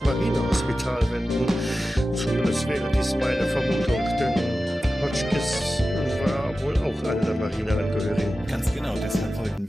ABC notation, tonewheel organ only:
X:1
M:4/4
L:1/8
Q:"Swing" 1/4=126
K:Bb
V:1 name="Tonewheel organ"
[Bdgc']8 | z [G,CD]6- [G,CD] | [D,B,CA]8 | [A,=B,G=e]8 |
[B,CDA]8 |]
V:2 name="Tonewheel organ" clef=bass
z8 | z8 | F,8- | F,8 |
=E,8 |]